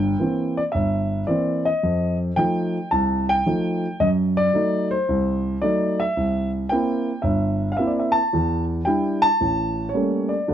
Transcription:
Already playing: G1 G2 G5
0.20 E3 A#3 C4
0.57 D5
0.72 G1 E5
1.27 E3 A#3 C4 D5
1.65 D#5
1.83 F2
2.36 F3 A3 D#4 G5
2.91 C2 A5
3.29 G5
3.46 F3 A3 D#4
4.00 F#2 D#5
4.37 D5
4.54 F#3 A3 D#4
4.91 C5
5.09 C2
5.62 F#3 A3 D#4 D5
6.00 E5
6.17 C2
6.69 A#3 C4 E4 G5
7.22 G1 E5
7.72 F5
7.77 A#3 C4 E4 E5
7.87 D5
7.99 E5
8.12 A5
8.33 E2
8.85 G3 D4 E4 G5
9.22 A5
9.41 A1
9.89 C#5
9.94 G3 A3 A#3 C#4
10.29 D5
10.48 D2 D3

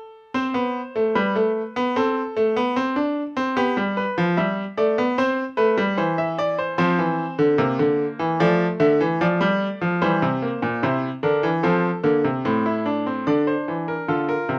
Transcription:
Already playing: A4
0.34 C4 C5
0.54 B3
0.95 A3
1.15 G3 B4
1.35 A3
1.76 B3
1.96 C4 A4
2.37 A3
2.57 B3
2.76 C4
2.96 D4
3.36 C4
3.56 B3 G4
3.77 G3
3.97 B4
4.18 F3
4.37 G3 E5
4.77 A3 D5
4.98 B3
5.18 C4 C5
5.57 A3 B4
5.78 G3
5.98 E3 C5
6.18 E5
6.39 D5
6.58 C5
6.78 F3 C4 C5
6.99 E3
7.39 D3
7.58 C3 A#3
7.79 D3
8.19 E3
8.40 F3 A3 D5
8.80 D3 E5
9.01 E3
9.21 F3 D5
9.41 G3
9.81 F3
10.02 E3 G3 C5
10.22 C3
10.42 A#3
10.62 A#2
10.83 C3 E4 C5
11.23 D3 D4 A#4
11.43 E3
11.63 F3 C4 A4
12.04 D3 A#3
12.24 C3
12.45 A2 C4
12.66 E4
12.86 D4
13.06 C4
13.27 D3 D4 D5
13.47 C5
13.68 E3
13.88 A#4
14.09 D3 F4 A4
14.29 A#4
14.49 C3

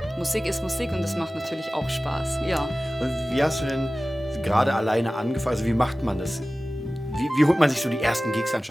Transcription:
Already playing: C4 C5
0.02 C2 C3 E5, kick
0.34 E4
0.63 G4
0.92 G2 G3 G4, kick
1.53 G4
1.81 C2 C3, kick
2.12 E4
2.41 G4
2.69 C2 G3 E4, kick
2.85 G4
3.30 C2 G4
3.59 C2 C3, kick
3.89 E4
4.01 D5
4.19 G4
4.48 G2 G3 G4, kick
5.08 G4
5.37 C2 C3, kick
5.67 E4
5.98 G4
6.25 C2 G3 E4, kick
6.42 G4
6.85 C2 G4
7.14 C3 A5, kick
7.30 C6
7.45 E4 G5
7.59 E5
7.75 G4 D5
8.03 G3 G4 C5, kick

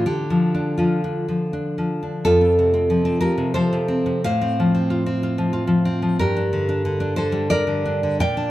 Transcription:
0.06 D3 G4
0.30 F3
0.54 D4
0.77 F3 F4
1.04 D4
1.28 F3
1.53 D4
1.78 F3
2.03 D4
2.25 F2 F4 A4
2.41 C4
2.59 C3
2.74 C4
2.90 F3
3.05 C4
3.21 F3 G4 A#4
3.38 C3
3.54 F3 A4 C5
3.73 C3
3.88 C4
4.06 C3
4.24 A2 C5 F5
4.41 C4
4.60 F3
4.75 C4
4.90 F4
5.06 C4
5.23 F4
5.38 F3
5.53 F4
5.67 F3
5.85 C4
6.02 F3
6.19 G2 G4 A#4
6.37 D4
6.53 D3
6.69 D4
6.85 D3
7.00 D4
7.16 D3 A4 C5
7.32 G3
7.50 D4 A#4 D5
7.67 D3
7.85 D4
8.03 D3
8.20 A#2 D5 G5
8.37 D4

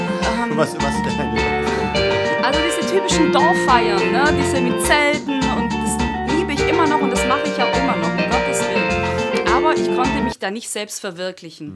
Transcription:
Already playing: F3 A4 C5
0.08 A3 C4 F4 C5, high conga
0.22 C5, kick, cross-stick, low agogo, maracas
0.36 A#4
0.51 closed hi-hat, high conga
0.65 C4 F4, muted steel-string acoustic guitar stroke
0.79 D2 A3 F#4 A4, muted steel-string acoustic guitar stroke, kick, cross-stick, low agogo, maracas
0.95 A#4, high conga
1.08 D2 A3 D4 F#4 A4, closed hi-hat, maracas
1.22 D4 F#4
1.36 F#4 A4, kick, cross-stick, low conga, low agogo, maracas
1.41 D3
1.52 F#4
1.64 A3 D4 F#4 G4, cross-stick, closed hi-hat, low conga, low agogo, maracas
1.81 A4, high conga
1.95 G1 G3 A#3 D4 G4 A#4 D5, kick, maracas
2.10 cross-stick, low agogo
2.23 A#3 D4 G4 A#4, closed hi-hat, low conga, maracas
2.38 D4 D5, high conga
2.53 G3 A#4 D5, kick, cross-stick, low agogo, maracas
2.69 C5
2.82 closed hi-hat, high conga, low conga, maracas
2.95 D4 G4 A#4
3.08 A#1 F3 A#3 D4 F4 A#4, kick, cross-stick, low agogo, maracas
3.13 F3 C5
3.25 C5, high conga
3.37 A#1 F3 A#3 D4 A#4, closed hi-hat, maracas
3.52 A#3 D4, high conga
3.68 D3 F4 A#4, kick, cross-stick, low conga, low agogo, maracas
3.83 G4
3.94 F3 A#3 D4 A4, cross-stick, closed hi-hat, low agogo, maracas
4.00 C3 F4 A4
4.12 F4, high conga
4.25 F1 F3 A3 C4 F4, kick, maracas
4.40 cross-stick, low agogo
4.54 F3 A3 C4 A4, closed hi-hat, low conga, maracas
4.68 A3 C4 C5, high conga
4.84 C5, kick, cross-stick, low agogo, maracas
4.99 muted clean electric guitar stroke
5.13 closed hi-hat, high conga, low conga, maracas
5.26 A3 C4 A4
5.40 D2 A3 D4 F#4 A4, kick, cross-stick, low agogo, maracas
5.56 A#4, high conga
5.69 D2 A3 D4 F#4 A4, closed hi-hat, maracas
5.84 D4 F#4, high conga
5.99 A4, kick, cross-stick, low conga, low agogo, maracas
6.14 F#4
6.27 A3 D4 F#4 G4, cross-stick, closed hi-hat, low conga, low agogo, maracas
6.57 G1 D3 A#3 D4 G4 A#4, kick, maracas
6.72 cross-stick, low agogo
6.85 A#3 D4 A#4, closed hi-hat, low conga, maracas
6.90 G4
7.00 D4 G4 D5, high conga
7.15 G3 A#4 D5, kick, cross-stick, low agogo, maracas
7.30 C5
7.44 closed hi-hat, high conga, maracas
7.59 F3 D4 G4 A#4 D5
7.72 A#1 A#3 F4 A#4 D5 F5, muted steel-string acoustic guitar stroke, kick, cross-stick, low agogo, maracas
7.88 C5, high conga
8.00 A#1 F3 A#3 D4 F4 A#4, closed hi-hat, maracas
8.16 G3 A#3 D4 F4 C5 D#5, high conga
8.31 F3 A#4 D5, kick, cross-stick, low conga, low agogo, maracas
8.45 G4
8.59 F3 A#3 D4 F4 A4, cross-stick, closed hi-hat, low conga, low agogo, maracas
8.74 F3 A4 A#4 C5, high conga
8.87 F1 A3 C4 F4, kick, maracas
9.03 cross-stick, low agogo
9.17 A3 C4 F4 A4, closed hi-hat, low conga, maracas
9.31 D3 C4 F4 G4 A#4 C5, high conga
9.45 C3 F4 A4 C5, kick, cross-stick, low agogo, maracas
9.60 muted clean electric guitar stroke
9.76 closed hi-hat, high conga, low conga, maracas
9.89 F4 A4
9.93 C4
10.03 D2 A3 D4 F#4 A4, kick, cross-stick, low agogo, maracas
10.18 A#4, high conga

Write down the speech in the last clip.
Ähm, was, was ist denn eine Dorfsängerin? Also diese typischen Dorffeiern, ne? diese mit Zelten und das liebe ich immer noch und das mache ich auch immer noch, um Gottes Willen. Aber ich konnte mich da nicht selbst verwirklichen.